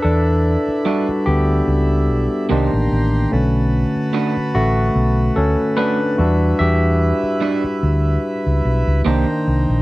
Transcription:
Already playing: tine electric piano D4 B4, harmonium E4 D5 E5 B5
0.02 fingered electric bass E2, tine electric piano D4 A4
0.68 muted fingered electric bass stroke
0.85 clean electric guitar G3 D4 E4 B4, tine electric piano G3 D4 F#4
1.09 muted fingered electric bass stroke
1.26 fingered electric bass D2, tine electric piano B3 G4
1.68 fingered electric bass C#2
2.09 fingered electric bass B1
2.49 fingered electric bass C2, tine electric piano D#3 A#3 D4, clean electric guitar A#3 D#4 G4 C5, harmonium G4 G5 A#5 C6
2.73 fingered electric bass A1
2.92 fingered electric bass A1
3.31 fingered electric bass B1, tine electric piano D3 A3 C#4, harmonium F#4 B4 A5 B5
3.96 muted fingered electric bass stroke
4.13 clean electric guitar A3 D4 F#4 B4
4.37 muted fingered electric bass stroke
4.55 fingered electric bass A1, tine electric piano A3 F#4
4.95 fingered electric bass B1
5.36 fingered electric bass D2, tine electric piano C#4 A4
5.77 clean electric guitar A3 D4 F#4 B4, tine electric piano D4 B4
6.18 fingered electric bass E2, tine electric piano G3 D4 F#4, harmonium E4 E5
6.59 fingered electric bass E2, tine electric piano G4 E5
7.23 muted fingered electric bass stroke
7.41 clean electric guitar G3 D4 E4 B4
7.64 muted fingered electric bass stroke
7.83 fingered electric bass D2
8.46 fingered electric bass C#2
8.65 fingered electric bass B1
8.87 fingered electric bass C#2
9.05 fingered electric bass C2, harmonium D#3 C5 G5 A#5, tine electric piano D#3 A#3 D4, clean electric guitar A#3 D#4 G4 C5
9.48 fingered electric bass C2
9.70 fingered electric bass A#1

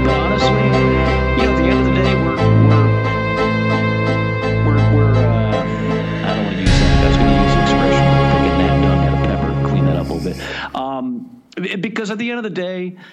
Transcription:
Already playing: double bass section C2, tuba C2, cello section C3, french horn section E3 G4, trumpet C5
0.07 viola section C4, violin section G4 E5
0.40 double bass section C2, tuba C2, cello section C3, viola section C4, violin section G4 E5
0.73 viola section C4, violin section G4 E5
1.06 viola section C4, violin section G4 E5
1.38 double bass section C2, tuba C2, cello section C3, viola section C4, violin section G4 E5
1.71 viola section C4, violin section G4 E5
2.04 viola section C4, violin section G4 E5
2.37 double bass section A1, tuba A1, cello section A2, french horn section E3 A4, viola section C4, violin section A4 E5, trumpet C5
2.70 viola section C4, violin section A4 E5
3.05 viola section C4, violin section A4 E5
3.37 tuba A1, double bass section A1, cello section A2, viola section C4, violin section A4 E5
3.70 viola section C4, violin section A4 E5
4.06 viola section C4, violin section A4 E5
4.42 tuba A1, double bass section A1, cello section A2, viola section C4, violin section A4 E5
4.77 viola section C4, violin section A4 E5
5.14 viola section C4, violin section A4 E5
5.51 double bass section A1, tuba A1, cello section A2, viola section C4, violin section A4 E5
5.87 viola section C4, violin section A4 E5
6.27 viola section C4, violin section A4 E5
6.64 tuba C#2, double bass section C#2, timpani C#3, cello section C#3, french horn section F3 G#4, viola section C#4, violin section G#4 F5, trumpet C#5, concert bass drum, crash, sub drop
6.72 timpani C#3
6.79 timpani C#3
6.85 timpani C#3
6.92 timpani C#3
6.99 timpani C#3
7.05 timpani C#3
7.12 timpani C#3
7.19 timpani C#3
7.25 timpani C#3
7.32 timpani C#3
7.39 timpani C#3
7.45 timpani C#3
7.52 timpani C#3
7.59 timpani C#3
7.66 timpani C#3
7.72 timpani C#3
7.79 timpani C#3
7.85 timpani C#3
7.92 timpani C#3
7.98 timpani C#3
8.04 timpani C#3
8.10 timpani C#3
8.17 timpani C#3
8.23 timpani C#3
8.30 timpani C#3
8.36 timpani C#3
8.43 timpani C#3
8.49 timpani C#3
8.56 timpani C#3
8.62 timpani C#3
8.69 timpani C#3
8.76 timpani C#3
8.82 timpani C#3
8.89 timpani C#3
8.95 timpani C#3
9.01 timpani C#3
9.08 timpani C#3
9.14 timpani C#3
9.21 timpani C#3
9.27 timpani C#3
9.35 timpani C#3
9.41 timpani C#3
9.48 timpani C#3
9.54 timpani C#3
9.61 timpani C#3
9.67 timpani C#3
9.74 timpani C#3
9.80 timpani C#3
9.87 timpani C#3

